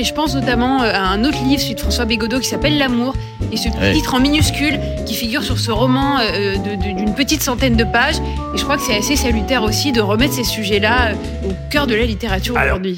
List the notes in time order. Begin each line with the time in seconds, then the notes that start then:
0.00 D2 D4 D5, kick, ride
0.15 muted upright bass stroke
0.26 C2 F4 F5, kick, hi-hat pedal, ride
0.41 C#4 D4 F#4 A4 F#5, snare, ride
0.52 B1
0.67 G#4 G#5, muted upright bass stroke
0.78 A1 A4 A5, kick, hi-hat pedal, ride
0.93 muted upright bass stroke
1.05 A#1 F4 F5, kick, ride
1.31 C2 C4 D4 F4 G#4 G#5, kick, hi-hat pedal, ride
1.47 C#4 C#5, snare
1.57 C#2, kick, ride
1.71 D4 D5, muted upright bass stroke
1.83 D2 B3 C#4 E4 G#4 E5, kick, hi-hat pedal, ride
1.98 A4 A5, ride
2.09 E2, kick, ride
2.18 C#2
2.26 A1
2.35 G#2, kick, hi-hat pedal, ride
2.51 A#3 D4 D#4 A4, ride
2.61 C3, kick, ride
2.77 muted upright bass stroke
2.88 A#2, kick, hi-hat pedal, ride
3.14 A2, kick, ride
3.40 G2 A3 D4 D#4 G4, snare, hi-hat pedal
3.53 F3 G3 F5, muted upright bass stroke, high tom
3.58 G5
3.66 D2 A3 A5, kick, crash
3.91 G1 A#3 A#5, kick, hi-hat pedal, ride
4.07 muted upright bass stroke
4.18 A1 G3 G5, kick, ride
4.44 A#1 F3 A#3 C4 D4 F4 A4 F5, kick, hi-hat pedal, ride
4.60 ride
4.69 C#2 D#3 G#3 B3 C#4 F4 G4 D#5, kick, ride
4.97 D#2 C#3 G#3 B3 C#4 F4 G4 C#5, kick, hi-hat pedal, ride
5.12 ride
5.23 F2, kick, ride
5.39 G#3 B3 C#4 F4 G4
5.49 G#2, kick, hi-hat pedal, ride
5.65 A#3 A#5
5.75 C3 B3 B5, kick, ride
6.01 B2 C4 C6, kick, hi-hat pedal, ride
6.16 muted upright bass stroke, snare, ride
6.26 A2 A3 A5, kick, ride
6.52 G2 G3 A3 B3 D4 E4 G4 G5, kick, hi-hat pedal, ride
6.69 ride
6.77 E2 F#3 F#5, kick, ride
6.95 A#3 C4 D4 E4 G4, muted upright bass stroke
7.05 D2 E3 E5, kick, hi-hat pedal, ride
7.22 ride
7.32 A#1, kick, ride
7.48 snare
7.58 C2, kick, hi-hat pedal, ride
7.74 F#3 F#5, kick, crash
7.84 D2
8.00 snare
8.10 C#2 A3 C#4 D4 E4 F#4 A5, kick, hi-hat pedal, ride
8.25 ride
8.36 D2 D4 D6, kick, ride
8.52 A3 C#4 D4 E4 F#4
8.62 C#2 C#4 C#6, kick, hi-hat pedal, ride
8.77 B3 B5, muted upright bass stroke
8.88 B1 A3 B3 C#4 D4 F#4, kick, ride
9.06 A3 A5
9.14 D2 G#3 G#5, kick, snare, hi-hat pedal, ride
9.30 F#3 G#3 B3 D4 E4 F#4 F#5, muted upright bass stroke, kick, crash
9.40 E2
9.55 G#3 B3 D4 E4 F#4, muted upright bass stroke
9.67 G#2, kick, hi-hat pedal, ride
9.84 G#3 G#5
9.93 A2 A3 A5, kick, ride
10.19 B2 A3 B3 C#4 E4 G#4 B5, kick, hi-hat pedal, ride
10.37 A3 A5
10.45 G#2 E3 E5, kick, ride
10.71 F#2, kick, hi-hat pedal, ride
10.87 A3 B3 C#4 E4 G#4, ride
10.98 E2, kick, ride
11.13 snare, ride
11.24 D2, kick, hi-hat pedal, ride
11.32 snare
11.41 snare
11.49 C#2, kick, ride
11.75 B1 A3 B3 C#4 E4 G#4, snare, hi-hat pedal
11.91 snare
12.02 A1, kick, crash
12.17 muted upright bass stroke
12.28 B1, kick, hi-hat pedal, ride
12.37 snare
12.44 A4, snare, ride
12.54 C#2 G#4, kick, ride
12.70 B4, kick